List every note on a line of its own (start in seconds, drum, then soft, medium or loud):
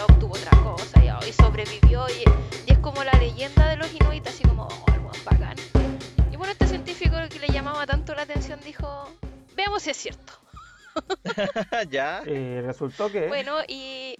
0.09 kick loud
0.33 closed hi-hat medium
0.33 tambourine medium
0.52 kick loud
0.52 cross-stick loud
0.77 closed hi-hat medium
0.77 tambourine medium
0.96 kick loud
1.21 closed hi-hat medium
1.21 tambourine medium
1.39 kick loud
1.39 cross-stick loud
1.65 closed hi-hat medium
1.65 tambourine medium
1.83 kick loud
2.08 closed hi-hat medium
2.08 tambourine medium
2.26 kick loud
2.26 cross-stick loud
2.52 closed hi-hat medium
2.52 tambourine medium
2.70 kick loud
2.95 closed hi-hat medium
2.95 tambourine medium
3.13 kick loud
3.13 cross-stick loud
3.39 open hi-hat medium
3.39 tambourine medium
3.57 kick loud
3.57 hi-hat pedal medium
3.82 closed hi-hat medium
3.82 tambourine medium
4.01 kick loud
4.01 cross-stick loud
4.26 closed hi-hat medium
4.26 tambourine medium
4.44 kick loud
4.70 closed hi-hat medium
4.70 tambourine medium
4.88 kick loud
4.88 cross-stick loud
5.13 closed hi-hat medium
5.13 tambourine medium
5.31 kick loud
5.57 closed hi-hat medium
5.57 tambourine medium
5.75 kick loud
5.75 snare loud
6.00 closed hi-hat medium
6.00 tambourine medium
6.18 kick loud
6.44 closed hi-hat medium
6.44 tambourine medium
6.61 kick loud
6.61 snare loud
6.87 closed hi-hat medium
6.87 tambourine medium
7.05 kick loud
7.31 closed hi-hat medium
7.31 tambourine medium
7.49 kick loud
7.49 snare loud
7.74 closed hi-hat medium
7.74 tambourine medium
7.93 kick loud
8.18 closed hi-hat medium
8.18 tambourine medium
8.35 kick loud
8.35 snare loud
8.62 closed hi-hat medium
8.62 tambourine medium
8.79 kick loud
9.05 closed hi-hat medium
9.05 tambourine medium
9.23 kick loud
9.23 snare loud
9.49 closed hi-hat medium
9.49 tambourine medium
9.67 kick loud
9.92 closed hi-hat medium
9.92 tambourine medium
10.10 kick loud
10.10 snare loud
10.36 open hi-hat medium
10.36 tambourine medium
10.53 kick loud
10.53 hi-hat pedal medium
10.79 closed hi-hat loud
10.79 tambourine medium
10.97 kick loud
10.97 snare loud
11.22 closed hi-hat medium
11.22 tambourine medium
11.41 kick loud
11.65 closed hi-hat medium
11.65 tambourine medium
11.84 kick loud
11.84 snare medium
11.99 mid tom medium
12.09 snare loud
12.09 tambourine medium